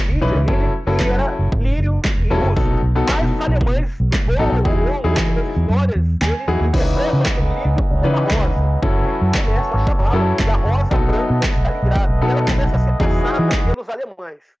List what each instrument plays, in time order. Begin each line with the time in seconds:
0.09 fingered electric bass C#2
0.21 fingered electric bass B1, grand piano E3 C#4 D#4 B4
0.35 fingered electric bass C#2
0.48 grand piano F#3 C#4 E4 A4, kick
0.87 fingered electric bass F#1, grand piano F#3 C#4 E4 A4
0.99 fingered electric bass F#2, kick, snare, clap
1.39 fingered electric bass F#1
1.52 fingered electric bass G#1, kick
1.78 fingered electric bass F#1
2.04 kick, snare, clap
2.17 fingered electric bass E1
2.30 fingered electric bass E1, grand piano F#3 C#4 E4 A4
2.43 fingered electric bass F#1
2.56 grand piano F#3 B3 D#4 A4, kick
2.83 fingered electric bass B1
2.95 grand piano F#3 B3 D#4 A4
3.08 kick, snare, clap
3.22 fingered electric bass B2
3.48 fingered electric bass B1
3.61 fingered electric bass B2, kick
4.00 fingered electric bass B1
4.13 kick, snare, clap
4.26 fingered electric bass B1
4.39 fingered electric bass A1, grand piano F#3 B3 D#4 A4
4.52 fingered electric bass B1
4.65 grand piano F#3 D#4 E4 G#4, kick
5.04 fingered electric bass E2, grand piano F#3 D#4 E4 G#4
5.16 fingered electric bass E3, kick, snare, clap
5.56 fingered electric bass E2
5.70 fingered electric bass F#2
5.96 fingered electric bass E2
6.21 fingered electric bass D#2, grand piano G#5, snare, clap
6.48 fingered electric bass E2, grand piano F#3 D#4 E4 G#4 F#5
6.61 fingered electric bass D#2
6.73 fingered electric bass C#2, accordion C#3 E3 B3 D#4, grand piano E3 C#4 D#4 B4, kick, crash
7.13 fingered electric bass C#3
7.25 kick, snare, clap
7.39 fingered electric bass C#2
7.65 fingered electric bass C#2
7.78 kick
7.91 fingered electric bass C#2
8.04 fingered electric bass C#3, grand piano E3 C#4 D#4 B4
8.30 fingered electric bass C#2, kick, snare, clap
8.57 fingered electric bass C#2
8.82 fingered electric bass F#1, grand piano F#3 C#4 E4 A4, accordion F#3 C#4 A4, kick
9.22 fingered electric bass F#2
9.34 kick, snare, clap
9.48 fingered electric bass F#1
9.74 fingered electric bass G#1
9.87 kick
10.00 fingered electric bass F#1
10.13 fingered electric bass F#2, grand piano F#3 C#4 E4 A4
10.39 fingered electric bass F#1, kick, snare, clap
10.65 fingered electric bass F#1
10.91 fingered electric bass B1, grand piano F#3 B3 D#4 A4, accordion A3 B3 D#5, kick
11.30 fingered electric bass B2
11.42 kick, snare, clap
11.56 fingered electric bass B1
11.83 fingered electric bass B1
11.96 kick
12.09 fingered electric bass B1
12.21 fingered electric bass B2, grand piano F#3 B3 D#4 A4
12.47 fingered electric bass B1, kick, snare, clap
12.74 fingered electric bass B1
13.00 fingered electric bass E2, accordion E3 F#4 G#4, grand piano F#3 D#4 E4 G#4, kick
13.39 fingered electric bass E3
13.51 kick, snare, clap
13.65 fingered electric bass E2